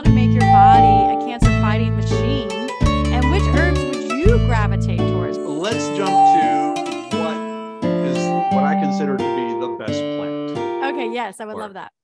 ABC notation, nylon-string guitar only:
X:1
M:4/4
L:1/8
Q:1/4=86
K:D
V:1 name="Nylon-string guitar"
A,2 [DGA]2 A,2 [GAc]2 | D,2 [CDF]2 A,2 [A,DF]2 | [K:Dm] D,2 [DEF]2 A,2 [F,DE]2 | G,2 [FGB]2 D,2 [FGB]2 |]